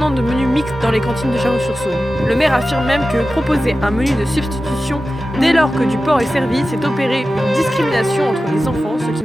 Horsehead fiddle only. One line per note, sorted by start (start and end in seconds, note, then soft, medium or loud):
0.00 0.11 C5 medium
0.12 1.24 A#4 medium
1.23 1.77 C5 loud
1.78 2.48 C5 medium
2.47 2.62 D#5 medium
2.61 2.89 F5 medium
2.88 2.97 D#5 medium
2.96 3.11 F5 medium
3.09 3.21 D#5 medium
3.20 3.31 C5 medium
3.30 3.43 A#4 medium
3.41 3.58 C5 medium
3.57 3.65 C4 medium
3.63 3.74 D#4 medium
3.72 3.83 C4 medium
3.81 3.90 D#4 medium
3.88 3.99 C4 medium
3.97 4.06 D#4 medium
4.05 4.14 C4 medium
4.12 4.21 D#4 medium
4.19 4.28 C4 medium
4.27 4.37 D#4 medium
4.35 4.44 C4 medium
4.42 4.53 D#4 medium
4.52 4.61 C4 soft
4.60 4.69 D#4 medium
4.68 5.08 C4 medium
5.34 5.72 C4 loud
5.74 6.15 C4 medium
6.29 6.70 F4 medium
6.69 6.83 D#4 medium
6.82 7.22 G4 medium
7.23 7.40 G4 loud
7.38 7.80 C5 loud
7.79 7.93 A#4 loud
7.92 8.35 G4 loud
8.33 8.48 F4 medium
8.47 8.74 D#4 medium
8.74 9.02 D#4 medium
9.01 9.21 F4 medium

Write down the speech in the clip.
ans de menus mixtes dans les cantines de Chalon-sur-Saône. Le maire affirme même que proposer un menu de substitution dès lors que du porc est servi, c'est opérer une discrimination entre les enfants, ce qui